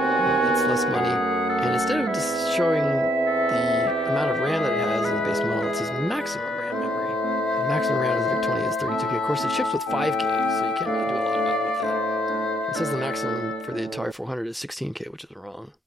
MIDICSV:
0, 0, Header, 1, 6, 480
1, 0, Start_track
1, 0, Key_signature, 0, "minor"
1, 0, Tempo, 1058201
1, 431, Tempo, 1132075
1, 910, Time_signature, 4, 2, 24, 8
1, 911, Tempo, 1192843
1, 1871, Tempo, 1153846
1, 2351, Tempo, 1102941
1, 2831, Tempo, 1032702
1, 3311, Tempo, 1123596
1, 3791, Tempo, 991736
1, 4751, Tempo, 949367
1, 6397, End_track
2, 0, Start_track
2, 0, Title_t, "Flute"
2, 0, Program_c, 0, 73
2, 0, Note_on_c, 0, 80, 116
2, 433, Note_on_c, 0, 78, 90
2, 440, Note_off_c, 0, 80, 0
2, 908, Note_off_c, 0, 78, 0
2, 911, Note_on_c, 0, 76, 93
2, 2475, Note_off_c, 0, 76, 0
2, 2594, Note_on_c, 0, 74, 87
2, 2830, Note_on_c, 0, 76, 107
2, 2836, Note_off_c, 0, 74, 0
2, 3787, Note_off_c, 0, 76, 0
2, 3789, Note_on_c, 0, 81, 102
2, 4268, Note_on_c, 0, 79, 105
2, 4276, Note_off_c, 0, 81, 0
2, 4744, Note_off_c, 0, 79, 0
2, 4747, Note_on_c, 0, 77, 107
2, 5237, Note_on_c, 0, 76, 87
2, 5245, Note_off_c, 0, 77, 0
2, 5712, Note_on_c, 0, 74, 81
2, 5720, Note_off_c, 0, 76, 0
2, 6195, Note_off_c, 0, 74, 0
2, 6397, End_track
3, 0, Start_track
3, 0, Title_t, "Oboe"
3, 0, Program_c, 1, 68
3, 0, Note_on_c, 1, 66, 101
3, 429, Note_on_c, 1, 68, 77
3, 436, Note_off_c, 1, 66, 0
3, 658, Note_off_c, 1, 68, 0
3, 661, Note_on_c, 1, 69, 82
3, 908, Note_on_c, 1, 64, 66
3, 914, Note_off_c, 1, 69, 0
3, 1345, Note_off_c, 1, 64, 0
3, 1387, Note_on_c, 1, 69, 76
3, 1631, Note_on_c, 1, 67, 74
3, 1637, Note_off_c, 1, 69, 0
3, 1870, Note_on_c, 1, 68, 84
3, 1876, Note_off_c, 1, 67, 0
3, 2114, Note_on_c, 1, 71, 90
3, 2120, Note_off_c, 1, 68, 0
3, 2355, Note_on_c, 1, 68, 75
3, 2362, Note_off_c, 1, 71, 0
3, 2601, Note_off_c, 1, 68, 0
3, 2604, Note_on_c, 1, 71, 72
3, 2835, Note_on_c, 1, 72, 89
3, 2842, Note_off_c, 1, 71, 0
3, 3792, Note_on_c, 1, 76, 87
3, 3799, Note_off_c, 1, 72, 0
3, 4195, Note_off_c, 1, 76, 0
3, 4277, Note_on_c, 1, 76, 68
3, 4748, Note_on_c, 1, 74, 86
3, 4755, Note_off_c, 1, 76, 0
3, 5240, Note_on_c, 1, 72, 76
3, 5248, Note_off_c, 1, 74, 0
3, 5709, Note_on_c, 1, 69, 71
3, 5716, Note_off_c, 1, 72, 0
3, 6194, Note_off_c, 1, 69, 0
3, 6397, End_track
4, 0, Start_track
4, 0, Title_t, "Clarinet"
4, 0, Program_c, 2, 71
4, 0, Note_on_c, 2, 80, 114
4, 426, Note_on_c, 2, 78, 91
4, 432, Note_off_c, 2, 80, 0
4, 906, Note_on_c, 2, 76, 96
4, 912, Note_off_c, 2, 78, 0
4, 2596, Note_off_c, 2, 76, 0
4, 2826, Note_on_c, 2, 60, 64
4, 2900, Note_off_c, 2, 60, 0
4, 3061, Note_on_c, 2, 60, 57
4, 3135, Note_off_c, 2, 60, 0
4, 3309, Note_on_c, 2, 60, 54
4, 3377, Note_off_c, 2, 60, 0
4, 3550, Note_on_c, 2, 60, 47
4, 3618, Note_off_c, 2, 60, 0
4, 3792, Note_on_c, 2, 60, 57
4, 3869, Note_off_c, 2, 60, 0
4, 4034, Note_on_c, 2, 60, 58
4, 4112, Note_off_c, 2, 60, 0
4, 4274, Note_on_c, 2, 60, 55
4, 4351, Note_off_c, 2, 60, 0
4, 4515, Note_on_c, 2, 60, 65
4, 4592, Note_off_c, 2, 60, 0
4, 4750, Note_on_c, 2, 62, 61
4, 4831, Note_off_c, 2, 62, 0
4, 4991, Note_on_c, 2, 62, 60
4, 5072, Note_off_c, 2, 62, 0
4, 5232, Note_on_c, 2, 62, 60
4, 5313, Note_off_c, 2, 62, 0
4, 5467, Note_on_c, 2, 62, 60
4, 5548, Note_off_c, 2, 62, 0
4, 5703, Note_on_c, 2, 62, 56
4, 5784, Note_off_c, 2, 62, 0
4, 5944, Note_on_c, 2, 62, 59
4, 6025, Note_off_c, 2, 62, 0
4, 6193, Note_on_c, 2, 62, 51
4, 6273, Note_off_c, 2, 62, 0
4, 6397, End_track
5, 0, Start_track
5, 0, Title_t, "French horn"
5, 0, Program_c, 3, 60
5, 0, Note_on_c, 3, 60, 83
5, 190, Note_on_c, 3, 59, 72
5, 197, Note_off_c, 3, 60, 0
5, 431, Note_on_c, 3, 57, 66
5, 437, Note_off_c, 3, 59, 0
5, 908, Note_off_c, 3, 57, 0
5, 910, Note_on_c, 3, 60, 76
5, 1855, Note_off_c, 3, 60, 0
5, 1870, Note_on_c, 3, 56, 77
5, 2668, Note_off_c, 3, 56, 0
5, 2833, Note_on_c, 3, 57, 59
5, 2907, Note_off_c, 3, 57, 0
5, 3068, Note_on_c, 3, 57, 61
5, 3142, Note_off_c, 3, 57, 0
5, 3313, Note_on_c, 3, 57, 64
5, 3382, Note_off_c, 3, 57, 0
5, 3556, Note_on_c, 3, 57, 59
5, 3625, Note_off_c, 3, 57, 0
5, 3797, Note_on_c, 3, 57, 55
5, 3874, Note_off_c, 3, 57, 0
5, 4040, Note_on_c, 3, 57, 50
5, 4117, Note_off_c, 3, 57, 0
5, 4278, Note_on_c, 3, 57, 51
5, 4355, Note_off_c, 3, 57, 0
5, 4517, Note_on_c, 3, 57, 52
5, 4595, Note_off_c, 3, 57, 0
5, 4751, Note_on_c, 3, 57, 74
5, 4832, Note_off_c, 3, 57, 0
5, 4998, Note_on_c, 3, 57, 57
5, 5079, Note_off_c, 3, 57, 0
5, 5234, Note_on_c, 3, 57, 60
5, 5315, Note_off_c, 3, 57, 0
5, 5474, Note_on_c, 3, 57, 62
5, 5555, Note_off_c, 3, 57, 0
5, 5709, Note_on_c, 3, 57, 56
5, 5790, Note_off_c, 3, 57, 0
5, 5950, Note_on_c, 3, 57, 52
5, 6031, Note_off_c, 3, 57, 0
5, 6195, Note_on_c, 3, 57, 49
5, 6276, Note_off_c, 3, 57, 0
5, 6397, End_track
6, 0, Start_track
6, 0, Title_t, "Bassoon"
6, 0, Program_c, 4, 70
6, 0, Note_on_c, 4, 39, 89
6, 424, Note_on_c, 4, 42, 75
6, 431, Note_off_c, 4, 39, 0
6, 903, Note_off_c, 4, 42, 0
6, 905, Note_on_c, 4, 40, 73
6, 1852, Note_off_c, 4, 40, 0
6, 1867, Note_on_c, 4, 40, 71
6, 2666, Note_off_c, 4, 40, 0
6, 2827, Note_on_c, 4, 45, 74
6, 3250, Note_off_c, 4, 45, 0
6, 3307, Note_on_c, 4, 45, 69
6, 3735, Note_off_c, 4, 45, 0
6, 3788, Note_on_c, 4, 45, 70
6, 4215, Note_off_c, 4, 45, 0
6, 4273, Note_on_c, 4, 45, 71
6, 4695, Note_off_c, 4, 45, 0
6, 4749, Note_on_c, 4, 45, 73
6, 5177, Note_off_c, 4, 45, 0
6, 5236, Note_on_c, 4, 45, 76
6, 5650, Note_off_c, 4, 45, 0
6, 5706, Note_on_c, 4, 45, 73
6, 6135, Note_off_c, 4, 45, 0
6, 6194, Note_on_c, 4, 45, 69
6, 6397, Note_off_c, 4, 45, 0
6, 6397, End_track
0, 0, End_of_file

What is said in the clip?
and it's less money. And instead of just showing the amount of RAM that it has in the base model, it says maximum RAM memory. And maximum RAM of the VIC-20 is 32K. Of course, it ships with 5K, so you can't really do a lot about with that. It says the maximum for the Atari 400 is 16K, which is wrong.